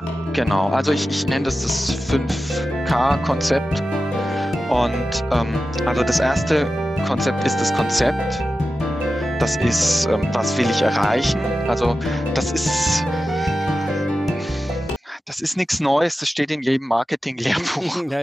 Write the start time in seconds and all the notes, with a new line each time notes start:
Already playing: E2
0.07 muted nylon-string guitar stroke, high bongo, high conga
0.26 G3 D4 E4, high bongo, high conga
0.46 G2 D3 G3 D4 E4, high bongo, low bongo, high conga, claves
0.66 G3 D4 E4, high bongo
0.87 D3 F3 A#3 D4 G4, high bongo, high conga
1.08 high conga
1.27 D3 F3 A#3 D4 G4, high bongo, high conga, claves
1.48 C2, high bongo, high conga
1.68 muted nylon-string guitar stroke, high bongo, high conga
1.88 A#3 C4 E4, high bongo, low conga, claves
2.08 D2 C3 E3 A#3 C4 E4, high bongo, low bongo, low conga
2.29 A#3 C4 E4, high bongo, low conga
2.49 D3 A3 C4 F4 C5, cowbell, high conga, claves
2.70 F3 A3 C4 F4 A4 E5, high conga
2.89 D3 A3 C4 F4, cowbell, high conga
3.10 E2 D3 D4 D5, cowbell, high conga, low conga, claves
3.30 G4 D5, muted nylon-string guitar stroke, cowbell, high conga
3.51 G3 G4 A#4, high conga
3.71 G2 D3 G3 D4 E4 G4 E5, cowbell, high conga, claves
3.92 D3 G3 D4 E4 D5, cowbell
4.12 D3 F3 A#3 D4 G4 A#4 D5 G5, cowbell, high conga
4.31 F3 A#3 D4 G4, high conga
4.52 F3 A#3 D4 F4 G4 A#4 F5, cowbell, high conga, claves
4.73 C2 G4 E5, cowbell, high conga
4.92 E3 E4 E5, muted nylon-string guitar stroke, cowbell, high conga
5.14 C2 G3 G4 A#4, high conga, claves
5.33 D2 E3 A#3 C4 E4, cowbell, high conga
5.52 D3 E3 A#3 C4 D4 E4 D5, cowbell, high conga
5.73 D3 A3 C4 F4 C5, cowbell, high conga, claves
5.95 F3 A3 C4 F4 A4 E5, high conga
6.15 D3 A3 C4 F4, cowbell, high conga
6.36 E2 D3 D4 D5, cowbell, high conga, low conga, claves
6.56 G4 D5, muted nylon-string guitar stroke, cowbell, high conga
6.77 G3 G4 A#4, high conga
6.96 G2 D3 G3 D4 E4 G4 E5, cowbell, high conga, claves
7.17 D3 G3 D4 E4 A#4 D5 G5, cowbell, high conga
7.37 D3 F3 A#3 D4 G4 D5, cowbell, high conga
7.57 F3 A#3 D4 G4, high conga
7.78 F3 A#3 D4 F4 G4, cowbell, high conga, claves
7.98 C2, cowbell, high conga
8.18 E3 E4 E5, muted nylon-string guitar stroke, cowbell, high conga
8.39 C2 G3 G4 A#4, high conga, claves
8.60 D2 E3 A#3 C4 E4, cowbell, high conga
8.80 D3 E3 A#3 C4 D4 E4 D5, cowbell, high conga
9.00 D3 A3 C4 F4 C5, cowbell, high conga, claves
9.20 F3 A3 C4 F4 A4 E5, high conga
9.41 D3 A3 C4 F4, cowbell, high conga
9.61 E2 D3 D4 D5, cowbell, high conga, low conga, claves
9.82 G4 D5, muted nylon-string guitar stroke, cowbell, high conga
10.02 G3 G4 A#4, high conga
10.22 G2 D3 G3 D4 E4 G4 E5, cowbell, high conga, claves
10.42 D3 G3 D4 E4 D5, cowbell
10.62 D3 F3 A#3 D4 G4 A#4 D5 G5, cowbell, high conga
10.83 F3 A#3 D4 G4, high conga
11.03 F3 A#3 D4 F4 G4 A#4 F5, cowbell, high conga, claves
11.24 C2 G4 E5, cowbell, high conga
11.44 E3 E4 E5, muted nylon-string guitar stroke, cowbell, high conga
11.64 G3 G4 A#4, high conga, claves
11.84 D2 E3 A#3 C4 E4, cowbell, high conga
12.04 D3 E3 A#3 C4 D4 E4 D5, cowbell, high conga
12.24 D3 A3 C4 F4, cowbell, high conga, claves
12.45 F3 A3 C4 F4 A4, high conga
12.66 A3 C4 F4 C5 A5, cowbell, high conga
12.86 E2 D3 D4 D5, cowbell, high conga, low conga, claves
13.06 A#4 G5, muted nylon-string guitar stroke, cowbell, high conga
13.26 G3 G4 A#4 G5, high conga
13.47 G2 D3 G3 D4 E4, cowbell, high conga, claves
13.67 D3 G3 D4 E4 D5, cowbell, high conga
13.86 D3 F3 A#3 D4 F4 G4 C5 D5, cowbell, high conga
14.07 F3 A#3 D4 F4 G4 D5, high conga
14.28 F3 A#3 D4 F4 G4, cowbell, high conga, claves
14.49 C2, cowbell, high conga
14.68 E3 E4 E5, muted nylon-string guitar stroke, cowbell, high conga
14.89 C2 G3 G4 A#4, high bongo, high conga, claves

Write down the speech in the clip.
Genau, also ich, ich nenne das das 5K-Konzept. Und ähm, also das erste Konzept ist das Konzept. Das ist, ähm, was will ich erreichen? Also das ist das ist nichts Neues, das steht in jedem Marketing-Lehrbuch ja, ja.